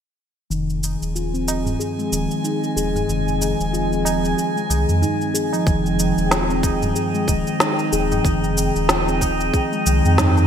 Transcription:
0.50 F1 D#3 F3 G#3 C4 G#4 G#5, cabasa
0.70 cabasa
0.83 tabla na, cabasa
1.02 D#1, cabasa
1.15 F4, cabasa
1.34 C4, cabasa
1.48 tabla na, cabasa
1.66 tabla ge, cabasa
1.80 G#4, cabasa
1.99 G#3, cabasa
2.12 D#1 D#3, tabla tin, cabasa
2.31 tabla tin, cabasa
2.44 D#4, cabasa
2.64 cabasa
2.76 D#1 G#4, cabasa
2.95 F3, tabla ge, cabasa
3.09 F1 D#3, cabasa
3.28 tabla tin, cabasa
3.42 tabla na, cabasa
3.60 D#1, cabasa
3.73 F4, cabasa
3.92 C4, cabasa
4.05 tabla na, cabasa
4.24 tabla tin, cabasa
4.37 G#4, cabasa
4.56 G#3, cabasa
4.70 C2 D#3, tabla na, cabasa
4.89 F2, cabasa
5.02 D#4, tabla ge, cabasa
5.21 cabasa
5.34 G#4, cabasa
5.53 F3, tabla na, cabasa
5.66 F1 D#3 F3 C4 D#4 G#4 D#5 G5, kick, cabasa
5.86 cabasa
5.99 tabla na, cabasa
6.18 D#1, cabasa
6.31 F4, snare, cabasa
6.50 C4, cabasa
6.63 kick, tabla na, cabasa
6.83 tabla ge, cabasa
6.96 G#4, cabasa
7.14 G#3, cabasa
7.28 D#1 D#3, kick, tabla tin, cabasa
7.47 tabla tin, cabasa
7.60 D#4, snare, cabasa
7.79 cabasa
7.93 D#1 G#4, cabasa
8.11 F3, tabla na, tabla ge, cabasa
8.25 F1 D#3, kick, cabasa
8.44 tabla tin, cabasa
8.57 tabla na, cabasa
8.76 D#1, cabasa
8.89 F4, snare, cabasa
9.08 C4, cabasa
9.21 kick, tabla na, cabasa
9.40 tabla tin, cabasa
9.54 G#4, kick, cabasa
9.72 G#3, cabasa
9.86 C2 D#3, cabasa
10.05 F2, cabasa
10.18 D#4, snare, tabla ge, cabasa
10.37 cabasa

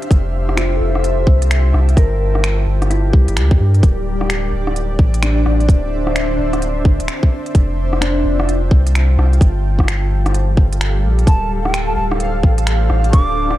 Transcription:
Already playing: D4 G4 C5 E5 F5
0.02 closed hi-hat
0.11 F1 F4, kick, closed hi-hat
0.49 cross-stick
0.57 F4 A5, finger snap, closed hi-hat
0.69 G5
0.76 A4
0.81 F1
0.90 C5
0.95 cross-stick
1.04 closed hi-hat
1.27 C2, kick
1.42 closed hi-hat
1.51 finger snap, closed hi-hat
1.74 C2, cross-stick
1.89 closed hi-hat
1.97 G1 G3 A#4, kick, closed hi-hat
2.06 G4 A#4
2.12 D5
2.35 cross-stick
2.44 finger snap, closed hi-hat
2.67 G1
2.82 cross-stick, closed hi-hat
2.90 E4, closed hi-hat
3.10 C2 G4, kick
3.28 G1, closed hi-hat
3.36 D2, finger snap, closed hi-hat
3.51 kick
3.60 G2
3.74 closed hi-hat
3.83 D1 D4, kick, closed hi-hat
3.99 E5
4.09 C5
4.21 cross-stick
4.30 finger snap, closed hi-hat
4.53 D1
4.67 cross-stick
4.76 closed hi-hat
4.99 A1, kick
5.14 closed hi-hat
5.23 D4, finger snap, closed hi-hat
5.46 A1, cross-stick
5.60 closed hi-hat
5.69 D1, kick, closed hi-hat
6.07 cross-stick
6.16 finger snap, closed hi-hat
6.39 D1
6.53 cross-stick, closed hi-hat
6.62 closed hi-hat
6.85 G1, kick
7.00 D1, closed hi-hat
7.08 finger snap, closed hi-hat
7.23 kick
7.46 closed hi-hat
7.55 F1 F4, kick, closed hi-hat
7.64 G5 A5
7.93 cross-stick
8.01 D4, finger snap, closed hi-hat
8.25 F1
8.40 cross-stick
8.49 closed hi-hat
8.71 C2, kick
8.87 closed hi-hat
8.95 finger snap, closed hi-hat
9.18 C2, cross-stick
9.33 closed hi-hat
9.41 G1 G3, kick, closed hi-hat
9.57 A4
9.61 G4 F5
9.79 kick, cross-stick
9.88 finger snap, closed hi-hat
10.11 G1
10.26 cross-stick, closed hi-hat
10.34 closed hi-hat
10.57 G1, kick
10.73 closed hi-hat
10.81 finger snap, closed hi-hat
11.03 A#1
11.19 closed hi-hat
11.27 D1 D4 A5, kick, closed hi-hat
11.39 C5
11.64 G5, cross-stick
11.70 D5, finger snap, closed hi-hat
11.87 A5
11.96 D1 A5
12.11 cross-stick
12.20 closed hi-hat
12.43 A1, kick
12.58 closed hi-hat
12.67 finger snap, closed hi-hat
12.90 A1, cross-stick
13.04 closed hi-hat
13.12 D1 D6, kick, closed hi-hat
13.51 cross-stick

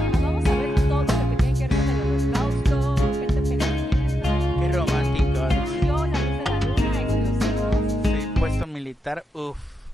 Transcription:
Already playing: G#3 C#4 D#4 F4 G#4
0.13 D#2 C#4 F4 G#4, kick, tambourine, shaker
0.45 C#3 G#3 C#4 F4 G#4, kick, tambourine, shaker
0.77 C#2, kick, tambourine, shaker
1.07 A#1 G#3 C#4 F4 G#4, snare, tambourine, shaker
1.39 C2, kick, tambourine, shaker
1.55 shaker
1.70 C#2 C#3 G#3 C#4 F4 G#4, kick, crash
1.87 shaker
2.03 C#2
2.19 shaker
2.33 A#1 G#3 C#4 F4 G#4, snare, shaker
2.51 shaker
2.65 C2 C#4 F4 G#4, kick, snare, shaker
2.81 shaker
2.97 C#3 G#3 C#4 F4 G#4, kick, shaker
3.13 shaker
3.29 C#2, kick, shaker
3.45 shaker
3.60 G#3 C#4 D#4 F4 G#4, snare, shaker
3.77 shaker
3.92 C2, kick
4.08 shaker
4.24 C#2 C#3 G#3 C#4 F4 G#4, shaker
4.40 shaker
4.56 C#2
4.73 shaker
4.87 C2 G#3 C#4 F4 G#4, snare, shaker
5.04 shaker
5.18 C#2 C#4 F4 G#4, kick
5.35 shaker
5.50 C#3 G#3 C#4 F4 G#4, kick, shaker
5.66 shaker
5.82 C#2, kick
5.97 shaker
6.14 G#3 C#4 F4 G#4, snare
6.46 G1 C#4 F4 G#4, mid tom
6.61 floor tom
6.77 G#1 G#2 D#3 G#3 A#3 C4 D#4 G#4, kick, shaker
6.93 shaker
7.08 G#1 G#3 C4 D#4 G#4, shaker
7.25 shaker
7.40 G#2 D#3 G#3 C4 D#4 G#4, snare, shaker
7.57 shaker
7.71 G#3 C4 D#4 G#4, kick
7.89 shaker
8.03 G#3 C4 D#4 G#4, kick, shaker
8.20 shaker
8.36 G#1 C4, kick
8.52 shaker

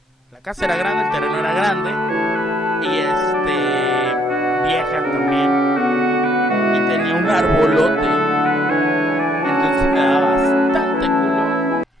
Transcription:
0.59 D3 A3 F#4 A5
1.10 G4
1.34 F#4 A4 A5
1.85 B4
2.09 E3 E4 G4 C#5 A5
2.36 B4
2.84 F#3 D4 F#4 A4 A5
3.34 D5
3.57 B2 D4 F#5
4.05 E4
4.29 D4 F#4 F#5
4.78 A4
5.03 C#3 C#4 A#4 F#5
5.28 G4
5.77 D3 B3 F#4 F#5
6.24 B4
6.50 B2 G#3 E4 F#4 E5
7.00 G#4
7.23 C#3 A3 A4 E5
7.72 B4
7.95 D3 F#3 D4 A4 F#5
8.46 B4
8.69 E3 G#3 D4 C#5 G#5
9.19 D5
9.43 F#3 A3 C#4 F#4 A5
9.94 G#4
10.19 C#4 A4 A5
10.44 B4
10.69 A4
10.94 E3 C#4 E4 A5
11.45 A5
11.69 G#3 B3 E4 G#5

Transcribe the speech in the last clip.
La casa era grande, el terreno era grande. Y este... vieja también. Y tenía un arbolote. Entonces sí me daba bastante culo.